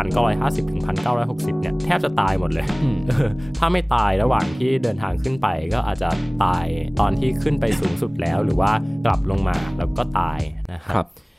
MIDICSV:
0, 0, Header, 1, 4, 480
1, 0, Start_track
1, 0, Key_signature, -6, "minor"
1, 0, Tempo, 857143
1, 63, Time_signature, 4, 2, 24, 8
1, 5966, End_track
2, 0, Start_track
2, 0, Title_t, "Tine electric piano"
2, 0, Program_c, 0, 4
2, 0, Control_c, 0, 64, 127
2, 0, Note_on_c, 0, 52, 90
2, 0, Note_on_c, 0, 57, 80
2, 0, Note_on_c, 0, 62, 87
2, 0, Note_on_c, 0, 66, 92
2, 52, Note_on_c, 0, 51, 117
2, 63, Note_on_c, 0, 56, 103
2, 70, Control_c, 0, 64, 0
2, 71, Note_off_c, 0, 57, 0
2, 71, Note_off_c, 0, 62, 0
2, 73, Note_on_c, 0, 61, 87
2, 76, Note_off_c, 0, 52, 0
2, 76, Note_off_c, 0, 66, 0
2, 87, Note_on_c, 0, 66, 107
2, 160, Control_c, 0, 64, 127
2, 536, Note_off_c, 0, 51, 0
2, 541, Note_off_c, 0, 56, 0
2, 546, Note_off_c, 0, 61, 0
2, 553, Note_off_c, 0, 66, 0
2, 774, Note_on_c, 0, 51, 77
2, 785, Note_on_c, 0, 56, 68
2, 796, Note_on_c, 0, 61, 67
2, 807, Note_on_c, 0, 66, 100
2, 1433, Note_off_c, 0, 51, 0
2, 1438, Note_off_c, 0, 56, 0
2, 1444, Note_off_c, 0, 61, 0
2, 1449, Note_off_c, 0, 66, 0
2, 1489, Note_on_c, 0, 49, 92
2, 1502, Note_on_c, 0, 54, 83
2, 1511, Control_c, 0, 64, 0
2, 1512, Note_on_c, 0, 59, 83
2, 1523, Note_on_c, 0, 63, 105
2, 1622, Control_c, 0, 64, 127
2, 1900, Note_off_c, 0, 49, 0
2, 1906, Note_off_c, 0, 54, 0
2, 1911, Note_off_c, 0, 59, 0
2, 1917, Note_off_c, 0, 63, 0
2, 1991, Control_c, 0, 64, 0
2, 2099, Control_c, 0, 64, 127
2, 2353, Note_on_c, 0, 49, 79
2, 2366, Note_on_c, 0, 54, 78
2, 2378, Note_on_c, 0, 59, 76
2, 2390, Note_on_c, 0, 63, 88
2, 2980, Note_off_c, 0, 49, 0
2, 2987, Note_off_c, 0, 54, 0
2, 2993, Note_off_c, 0, 59, 0
2, 2999, Note_off_c, 0, 63, 0
2, 3418, Note_on_c, 0, 47, 87
2, 3430, Control_c, 0, 64, 0
2, 3430, Note_on_c, 0, 52, 75
2, 3441, Note_on_c, 0, 57, 78
2, 3454, Note_on_c, 0, 62, 95
2, 3534, Control_c, 0, 64, 127
2, 3824, Note_off_c, 0, 47, 0
2, 3831, Note_off_c, 0, 52, 0
2, 3836, Note_off_c, 0, 57, 0
2, 3842, Note_off_c, 0, 62, 0
2, 3891, Note_on_c, 0, 46, 97
2, 3901, Note_on_c, 0, 51, 90
2, 3910, Control_c, 0, 64, 0
2, 3915, Note_on_c, 0, 56, 103
2, 3926, Note_on_c, 0, 61, 106
2, 4014, Control_c, 0, 64, 127
2, 4375, Note_off_c, 0, 46, 0
2, 4380, Note_off_c, 0, 51, 0
2, 4387, Note_off_c, 0, 56, 0
2, 4393, Note_off_c, 0, 61, 0
2, 4626, Note_on_c, 0, 46, 71
2, 4637, Note_on_c, 0, 51, 81
2, 4648, Note_on_c, 0, 56, 69
2, 4660, Note_on_c, 0, 61, 95
2, 5279, Note_off_c, 0, 46, 0
2, 5284, Note_off_c, 0, 51, 0
2, 5289, Note_off_c, 0, 56, 0
2, 5295, Note_off_c, 0, 61, 0
2, 5326, Note_on_c, 0, 49, 84
2, 5336, Note_on_c, 0, 54, 75
2, 5347, Note_on_c, 0, 59, 75
2, 5350, Control_c, 0, 64, 0
2, 5359, Note_on_c, 0, 63, 100
2, 5435, Control_c, 0, 64, 127
2, 5738, Note_off_c, 0, 49, 0
2, 5744, Note_off_c, 0, 54, 0
2, 5749, Note_off_c, 0, 59, 0
2, 5755, Note_off_c, 0, 63, 0
2, 5830, Control_c, 0, 64, 0
2, 5944, Control_c, 0, 64, 127
2, 5966, End_track
3, 0, Start_track
3, 0, Title_t, "Sub bass"
3, 0, Program_c, 1, 38
3, 60, Note_on_c, 1, 27, 99
3, 519, Note_off_c, 1, 27, 0
3, 928, Note_on_c, 1, 29, 88
3, 1016, Note_off_c, 1, 29, 0
3, 1267, Note_on_c, 1, 30, 91
3, 1485, Note_off_c, 1, 30, 0
3, 1504, Note_on_c, 1, 27, 89
3, 1961, Note_off_c, 1, 27, 0
3, 1987, Note_on_c, 1, 32, 95
3, 2443, Note_off_c, 1, 32, 0
3, 2852, Note_on_c, 1, 34, 89
3, 2938, Note_off_c, 1, 34, 0
3, 3185, Note_on_c, 1, 32, 89
3, 3317, Note_off_c, 1, 32, 0
3, 3329, Note_on_c, 1, 29, 79
3, 3416, Note_off_c, 1, 29, 0
3, 3427, Note_on_c, 1, 28, 92
3, 3558, Note_off_c, 1, 28, 0
3, 3572, Note_on_c, 1, 28, 84
3, 3658, Note_off_c, 1, 28, 0
3, 3669, Note_on_c, 1, 26, 93
3, 3886, Note_off_c, 1, 26, 0
3, 3906, Note_on_c, 1, 27, 103
3, 4362, Note_off_c, 1, 27, 0
3, 4768, Note_on_c, 1, 29, 88
3, 4855, Note_off_c, 1, 29, 0
3, 5097, Note_on_c, 1, 30, 86
3, 5342, Note_on_c, 1, 27, 94
3, 5350, Note_off_c, 1, 30, 0
3, 5800, Note_off_c, 1, 27, 0
3, 5823, Note_on_c, 1, 32, 101
3, 5966, Note_off_c, 1, 32, 0
3, 5966, End_track
4, 0, Start_track
4, 0, Title_t, "Drums"
4, 62, Note_on_c, 9, 42, 70
4, 118, Note_off_c, 9, 42, 0
4, 309, Note_on_c, 9, 42, 58
4, 365, Note_off_c, 9, 42, 0
4, 450, Note_on_c, 9, 42, 32
4, 506, Note_off_c, 9, 42, 0
4, 538, Note_on_c, 9, 42, 80
4, 548, Note_on_c, 9, 38, 99
4, 594, Note_off_c, 9, 42, 0
4, 604, Note_off_c, 9, 38, 0
4, 781, Note_on_c, 9, 42, 67
4, 837, Note_off_c, 9, 42, 0
4, 914, Note_on_c, 9, 42, 33
4, 970, Note_off_c, 9, 42, 0
4, 1009, Note_on_c, 9, 42, 76
4, 1065, Note_off_c, 9, 42, 0
4, 1275, Note_on_c, 9, 42, 63
4, 1331, Note_off_c, 9, 42, 0
4, 1410, Note_on_c, 9, 42, 35
4, 1466, Note_off_c, 9, 42, 0
4, 1497, Note_on_c, 9, 42, 78
4, 1508, Note_on_c, 9, 38, 102
4, 1553, Note_off_c, 9, 42, 0
4, 1564, Note_off_c, 9, 38, 0
4, 1740, Note_on_c, 9, 42, 61
4, 1796, Note_off_c, 9, 42, 0
4, 1986, Note_on_c, 9, 42, 75
4, 2042, Note_off_c, 9, 42, 0
4, 2231, Note_on_c, 9, 42, 57
4, 2287, Note_off_c, 9, 42, 0
4, 2465, Note_on_c, 9, 42, 82
4, 2475, Note_on_c, 9, 38, 103
4, 2521, Note_off_c, 9, 42, 0
4, 2531, Note_off_c, 9, 38, 0
4, 2709, Note_on_c, 9, 42, 66
4, 2765, Note_off_c, 9, 42, 0
4, 2936, Note_on_c, 9, 42, 79
4, 2992, Note_off_c, 9, 42, 0
4, 3198, Note_on_c, 9, 42, 64
4, 3254, Note_off_c, 9, 42, 0
4, 3334, Note_on_c, 9, 42, 34
4, 3390, Note_off_c, 9, 42, 0
4, 3419, Note_on_c, 9, 42, 78
4, 3430, Note_on_c, 9, 38, 100
4, 3475, Note_off_c, 9, 42, 0
4, 3486, Note_off_c, 9, 38, 0
4, 3661, Note_on_c, 9, 42, 60
4, 3717, Note_off_c, 9, 42, 0
4, 3903, Note_on_c, 9, 36, 103
4, 3904, Note_on_c, 9, 42, 73
4, 3959, Note_off_c, 9, 36, 0
4, 3960, Note_off_c, 9, 42, 0
4, 4152, Note_on_c, 9, 42, 61
4, 4208, Note_off_c, 9, 42, 0
4, 4295, Note_on_c, 9, 42, 32
4, 4351, Note_off_c, 9, 42, 0
4, 4384, Note_on_c, 9, 42, 87
4, 4394, Note_on_c, 9, 38, 97
4, 4440, Note_off_c, 9, 42, 0
4, 4450, Note_off_c, 9, 38, 0
4, 4625, Note_on_c, 9, 42, 65
4, 4681, Note_off_c, 9, 42, 0
4, 4760, Note_on_c, 9, 42, 33
4, 4766, Note_on_c, 9, 36, 86
4, 4816, Note_off_c, 9, 42, 0
4, 4822, Note_off_c, 9, 36, 0
4, 4855, Note_on_c, 9, 42, 81
4, 4911, Note_off_c, 9, 42, 0
4, 5096, Note_on_c, 9, 36, 92
4, 5117, Note_on_c, 9, 42, 61
4, 5152, Note_off_c, 9, 36, 0
4, 5173, Note_off_c, 9, 42, 0
4, 5232, Note_on_c, 9, 36, 87
4, 5252, Note_on_c, 9, 42, 35
4, 5288, Note_off_c, 9, 36, 0
4, 5308, Note_off_c, 9, 42, 0
4, 5340, Note_on_c, 9, 42, 79
4, 5351, Note_on_c, 9, 38, 100
4, 5396, Note_off_c, 9, 42, 0
4, 5407, Note_off_c, 9, 38, 0
4, 5495, Note_on_c, 9, 36, 81
4, 5551, Note_off_c, 9, 36, 0
4, 5579, Note_on_c, 9, 42, 62
4, 5635, Note_off_c, 9, 42, 0
4, 5821, Note_on_c, 9, 36, 105
4, 5823, Note_on_c, 9, 42, 77
4, 5877, Note_off_c, 9, 36, 0
4, 5879, Note_off_c, 9, 42, 0
4, 5966, End_track
0, 0, End_of_file